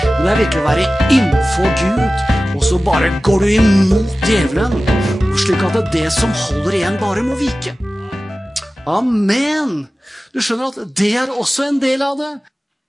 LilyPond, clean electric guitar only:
\new Staff \with { instrumentName = "Clean electric guitar" } { \time 4/4 \key g \major \tempo 4 = 185 r4 <c' e' g'>8 r4. <c' e' a'>8 r8 | r4 <c' e' a'>8 r4. <c' e' g'>8 r8 | r4 <c' e' g'>8 r4. <c' e' g'>8 r8 | r4 <c' e' g'>8 r4. <c' e' g'>8 r8 |
r4 <b d' g'>8 r4. <b d' g'>8 r8 | r4 <b d' g'>8 r4. <b d' g'>8 r8 | r4 <b d' g'>8 r4. <b d' g'>8 r8 | r4 <b d' g'>8 r4. <b d' g'>8 r8 | }